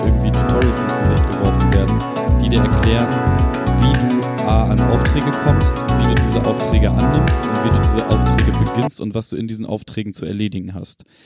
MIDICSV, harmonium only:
0, 0, Header, 1, 2, 480
1, 0, Start_track
1, 0, Tempo, 555556
1, 48, Time_signature, 4, 2, 24, 8
1, 7669, End_track
2, 0, Start_track
2, 0, Title_t, "Harmonium"
2, 0, Program_c, 0, 20
2, 272, Note_on_c, 0, 49, 109
2, 280, Note_on_c, 0, 54, 108
2, 289, Note_on_c, 0, 59, 104
2, 296, Note_on_c, 0, 64, 105
2, 306, Note_on_c, 0, 69, 119
2, 1215, Note_off_c, 0, 49, 0
2, 1219, Note_off_c, 0, 54, 0
2, 1223, Note_off_c, 0, 59, 0
2, 1227, Note_off_c, 0, 64, 0
2, 1232, Note_off_c, 0, 69, 0
2, 1243, Note_on_c, 0, 49, 83
2, 1245, Note_on_c, 0, 54, 79
2, 1249, Note_on_c, 0, 59, 80
2, 1255, Note_on_c, 0, 64, 79
2, 1259, Note_on_c, 0, 69, 99
2, 1363, Note_off_c, 0, 49, 0
2, 1365, Note_off_c, 0, 54, 0
2, 1367, Note_off_c, 0, 59, 0
2, 1369, Note_off_c, 0, 64, 0
2, 1372, Note_off_c, 0, 69, 0
2, 2194, Note_on_c, 0, 49, 114
2, 2203, Note_on_c, 0, 54, 101
2, 2211, Note_on_c, 0, 59, 98
2, 2221, Note_on_c, 0, 64, 96
2, 2227, Note_on_c, 0, 69, 124
2, 3136, Note_off_c, 0, 49, 0
2, 3140, Note_off_c, 0, 54, 0
2, 3145, Note_off_c, 0, 59, 0
2, 3150, Note_off_c, 0, 64, 0
2, 3152, Note_off_c, 0, 69, 0
2, 4112, Note_on_c, 0, 49, 107
2, 4123, Note_on_c, 0, 54, 98
2, 4129, Note_on_c, 0, 59, 99
2, 4138, Note_on_c, 0, 64, 97
2, 4147, Note_on_c, 0, 69, 118
2, 5055, Note_off_c, 0, 49, 0
2, 5060, Note_off_c, 0, 54, 0
2, 5063, Note_off_c, 0, 59, 0
2, 5068, Note_off_c, 0, 64, 0
2, 5072, Note_off_c, 0, 69, 0
2, 5082, Note_on_c, 0, 49, 89
2, 5088, Note_on_c, 0, 54, 82
2, 5089, Note_on_c, 0, 59, 78
2, 5095, Note_on_c, 0, 64, 82
2, 5101, Note_on_c, 0, 69, 97
2, 5203, Note_off_c, 0, 49, 0
2, 5206, Note_off_c, 0, 54, 0
2, 5207, Note_off_c, 0, 59, 0
2, 5210, Note_off_c, 0, 64, 0
2, 5212, Note_off_c, 0, 69, 0
2, 6034, Note_on_c, 0, 49, 107
2, 6043, Note_on_c, 0, 54, 96
2, 6052, Note_on_c, 0, 59, 106
2, 6061, Note_on_c, 0, 64, 100
2, 6069, Note_on_c, 0, 69, 117
2, 6976, Note_off_c, 0, 49, 0
2, 6980, Note_off_c, 0, 54, 0
2, 6985, Note_off_c, 0, 59, 0
2, 6989, Note_off_c, 0, 64, 0
2, 6993, Note_off_c, 0, 69, 0
2, 6999, Note_on_c, 0, 49, 93
2, 7005, Note_on_c, 0, 54, 75
2, 7007, Note_on_c, 0, 59, 81
2, 7012, Note_on_c, 0, 64, 75
2, 7016, Note_on_c, 0, 69, 99
2, 7122, Note_off_c, 0, 49, 0
2, 7124, Note_off_c, 0, 54, 0
2, 7125, Note_off_c, 0, 59, 0
2, 7128, Note_off_c, 0, 64, 0
2, 7130, Note_off_c, 0, 69, 0
2, 7669, End_track
0, 0, End_of_file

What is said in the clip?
irgendwie Tutorials ins Gesicht geworfen werden, die dir erklären, wie du A an Aufträge kommst, wie du diese Aufträge annimmst und wie du diese Aufträge beginnst und was du in diesen Aufträgen zu erledigen hast.